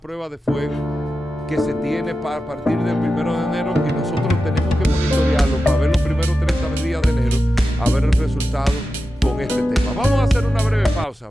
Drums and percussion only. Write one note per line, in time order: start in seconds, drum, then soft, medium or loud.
3.76 high tom soft
3.89 high tom soft
4.17 mid tom soft
4.30 mid tom medium
4.57 floor tom medium
4.71 floor tom medium
4.85 kick medium
4.85 crash medium
5.12 closed hi-hat medium
5.39 kick medium
5.39 snare medium
5.39 clap medium
5.39 closed hi-hat medium
5.67 closed hi-hat medium
5.94 kick medium
5.94 closed hi-hat medium
6.22 closed hi-hat medium
6.49 kick loud
6.49 snare medium
6.49 clap medium
6.49 closed hi-hat medium
6.76 closed hi-hat medium
7.04 kick medium
7.04 closed hi-hat medium
7.31 closed hi-hat medium
7.58 kick medium
7.58 snare medium
7.58 clap medium
7.58 closed hi-hat medium
7.86 closed hi-hat medium
8.13 kick loud
8.13 closed hi-hat medium
8.40 closed hi-hat medium
8.67 kick loud
8.67 snare medium
8.67 clap medium
8.67 closed hi-hat medium
8.94 closed hi-hat medium
9.22 kick medium
9.22 closed hi-hat medium
9.49 closed hi-hat medium
9.77 kick medium
9.77 snare medium
9.77 clap medium
9.77 closed hi-hat medium
10.04 closed hi-hat medium
10.31 kick medium
10.31 closed hi-hat medium
10.59 closed hi-hat medium
10.86 kick medium
10.86 snare medium
10.86 clap medium
10.86 closed hi-hat medium